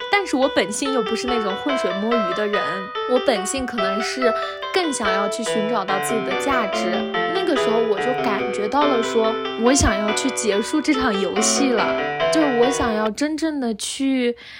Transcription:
0.00 0.41 B4 medium
0.42 0.69 B4 medium
0.86 1.06 A4 medium
1.06 1.27 G4 medium
1.28 1.54 F#4 medium
1.28 1.48 A4 medium
1.50 1.70 B4 medium
1.69 1.95 E4 medium
1.69 1.90 C5 medium
1.90 2.11 D5 medium
2.12 2.38 C5 medium
2.12 2.32 E5 medium
2.32 2.52 D5 medium
2.53 2.79 B4 medium
2.53 3.76 D#5 medium
2.95 3.16 A4 medium
3.16 3.37 G4 medium
3.36 3.62 F#4 medium
3.78 5.01 G4 medium
3.78 3.99 E5 medium
4.00 4.21 F#5 medium
4.22 4.42 E5 medium
4.42 4.63 D5 medium
4.63 4.84 C5 medium
4.84 5.05 B4 medium
5.05 6.27 E4 medium
5.05 5.31 A4 medium
5.46 5.73 E3 medium
5.46 5.73 B4 medium
5.88 6.09 D3 medium
5.88 6.15 C5 medium
6.09 6.30 C3 medium
6.31 6.57 B2 medium
6.31 6.51 D4 medium
6.31 7.53 D5 medium
6.52 6.73 E4 medium
6.73 6.99 A2 medium
6.73 6.93 F4 medium
6.93 7.14 G4 medium
7.14 7.41 F3 medium
7.14 7.35 A4 medium
7.35 7.56 G4 medium
7.56 7.82 E3 medium
7.56 8.79 G#4 medium
7.56 8.79 B4 medium
7.97 8.19 D3 medium
8.18 8.40 C3 medium
8.39 8.65 B2 medium
8.81 10.05 C3 medium
8.81 9.03 A4 medium
8.81 10.04 C5 medium
9.03 9.24 B4 medium
9.24 9.45 A4 medium
9.45 9.66 G4 medium
9.66 9.87 F4 medium
9.87 10.08 E4 medium
10.08 11.32 B2 medium
10.08 11.32 D4 medium
10.08 10.35 B4 medium
10.52 10.78 B4 medium
10.94 11.15 A4 medium
11.14 11.35 G4 medium
11.36 11.57 A2 medium
11.36 11.63 C4 medium
11.36 11.63 F#4 medium
11.56 11.78 B2 medium
11.78 11.99 C3 medium
11.78 12.04 D4 medium
11.78 12.05 E4 medium
11.98 12.20 D3 medium
12.20 12.41 E3 medium
12.20 12.47 E4 medium
12.20 12.47 C5 medium
12.41 12.62 D3 medium
12.63 13.07 D#3 medium
12.63 13.07 F#4 medium
12.63 12.89 B4 medium

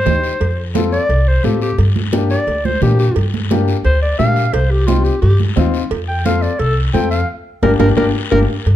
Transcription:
0.00 0.72 C5 loud
0.06 0.34 D#2 medium
0.06 0.30 D#4 medium
0.06 0.30 G4 medium
0.06 0.31 C5 medium
0.06 high conga medium
0.06 low conga medium
0.06 low timbale medium
0.06 short guiro medium
0.24 high conga soft
0.24 short guiro medium
0.41 0.96 F2 medium
0.41 cowbell medium
0.41 high conga soft
0.41 long guiro medium
0.74 0.99 C4 medium
0.74 0.99 F4 medium
0.74 0.99 A4 medium
0.74 high conga loud
0.74 short guiro medium
0.92 1.29 D5 loud
0.92 short guiro medium
1.09 1.37 C2 medium
1.09 cowbell medium
1.09 long guiro medium
1.28 1.46 C5 medium
1.43 1.71 A2 medium
1.43 1.68 C4 medium
1.43 1.68 F4 medium
1.43 1.61 G4 medium
1.43 1.68 A4 medium
1.43 high conga medium
1.43 short guiro medium
1.62 1.79 G4 medium
1.62 high conga soft
1.62 short guiro medium
1.78 2.33 G2 medium
1.78 cowbell medium
1.78 high conga soft
1.78 long guiro medium
1.96 high conga medium
2.13 2.37 A#3 medium
2.13 2.37 D4 medium
2.13 2.37 G4 medium
2.13 high conga loud
2.13 short guiro medium
2.30 2.67 D5 loud
2.30 short guiro medium
2.47 2.75 D2 medium
2.47 cowbell medium
2.47 long guiro medium
2.65 2.82 C5 loud
2.65 high conga medium
2.82 3.09 A#2 medium
2.82 3.06 A#3 medium
2.82 3.06 D4 medium
2.82 2.99 G4 medium
2.82 3.07 G4 medium
2.82 high conga medium
2.82 low conga medium
2.82 low timbale medium
2.82 short guiro medium
2.99 3.16 G4 medium
2.99 high conga soft
2.99 short guiro medium
3.16 3.71 G2 medium
3.16 cowbell medium
3.16 high conga soft
3.16 long guiro medium
3.34 high conga medium
3.51 3.75 A#3 medium
3.51 3.75 D4 medium
3.51 3.75 G4 medium
3.51 high conga medium
3.51 short guiro medium
3.68 short guiro medium
3.84 4.12 D2 medium
3.84 4.01 C5 loud
3.84 cowbell medium
3.84 long guiro medium
4.02 4.18 D5 medium
4.19 4.47 A#2 medium
4.19 4.43 A#3 medium
4.19 4.44 D4 medium
4.19 4.43 G4 medium
4.19 4.55 F5 loud
4.19 high conga medium
4.19 short guiro medium
4.36 high conga soft
4.36 short guiro medium
4.53 5.08 C2 medium
4.53 4.72 C5 medium
4.53 cowbell loud
4.53 high conga soft
4.53 long guiro medium
4.71 4.88 G4 medium
4.87 5.12 C4 medium
4.87 5.12 D#4 medium
4.87 5.06 F4 medium
4.87 5.12 G4 medium
4.87 high conga medium
4.87 short guiro medium
5.04 5.21 G4 medium
5.04 short guiro medium
5.21 5.50 G2 medium
5.21 5.39 G4 loud
5.21 cowbell medium
5.21 long guiro medium
5.40 high conga medium
5.56 5.84 D#2 medium
5.56 5.81 C4 medium
5.56 5.81 D#4 medium
5.56 5.81 F4 medium
5.56 high conga medium
5.56 low conga medium
5.56 low timbale medium
5.56 short guiro medium
5.74 high conga soft
5.74 short guiro medium
5.91 6.46 F2 medium
5.91 cowbell loud
5.91 high conga soft
5.91 long guiro medium
6.08 6.25 G5 medium
6.25 6.50 C4 medium
6.25 6.50 F4 medium
6.25 6.50 A4 medium
6.25 6.44 F5 medium
6.25 high conga medium
6.25 short guiro medium
6.42 6.61 D5 medium
6.42 short guiro medium
6.59 6.87 C2 medium
6.59 6.76 A4 loud
6.59 cowbell medium
6.59 long guiro medium
6.94 7.21 F2 medium
6.94 7.18 C4 medium
6.94 7.18 F4 medium
6.94 7.18 A4 medium
6.94 7.10 G5 medium
6.94 high conga medium
6.94 short guiro medium
7.11 7.28 F5 medium
7.11 high conga soft
7.11 short guiro medium
7.62 7.76 G1 loud
7.62 7.74 A#3 medium
7.62 7.74 D4 medium
7.62 7.74 G4 medium
7.62 7.71 A#4 medium
7.62 high conga loud
7.62 high timbale loud
7.62 long guiro loud
7.79 7.93 G1 loud
7.79 7.91 A#3 loud
7.79 7.91 D4 loud
7.79 7.91 G4 medium
7.79 7.88 A#4 loud
7.79 high conga medium
7.79 high timbale loud
7.79 long guiro loud
7.97 8.10 G1 medium
7.97 8.08 A#3 loud
7.97 8.08 D4 loud
7.97 8.08 G4 loud
7.97 8.05 A#4 medium
7.97 high conga medium
7.97 high timbale medium
7.97 long guiro loud
8.31 8.45 G1 loud
8.31 8.43 A#3 medium
8.31 8.43 D4 medium
8.31 8.43 G4 medium
8.31 8.40 A#4 loud
8.31 high conga loud
8.31 high timbale medium
8.31 long guiro loud
8.66 8.75 G2 medium
8.66 cowbell medium
8.66 high conga soft
8.66 long guiro medium

